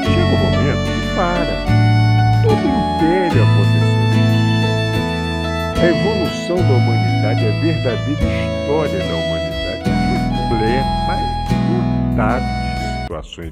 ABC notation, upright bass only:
X:1
M:4/4
L:1/8
Q:"Swing" 1/4=74
K:A
V:1 name="Upright bass" clef=bass
F,,,4 A,,,2 E,, z | A,,,4 E,,2 E,, z | A,,,4 E,,4 | E,,,4 B,,,4 |]